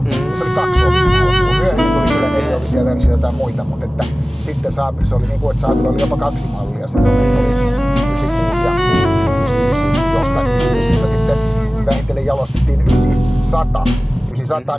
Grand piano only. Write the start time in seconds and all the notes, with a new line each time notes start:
Already playing: D#3 F#3 A3 C4
1.72 A3
1.76 B3 D4
1.84 E4
2.72 B3 C#4
5.67 A#3 B3 D#4 F#4
6.94 B3 C#4 D4 F4
8.89 A3 C#4
8.96 E4 F#4
10.61 E4 F#4
12.87 G3 B3 D4
12.92 F#4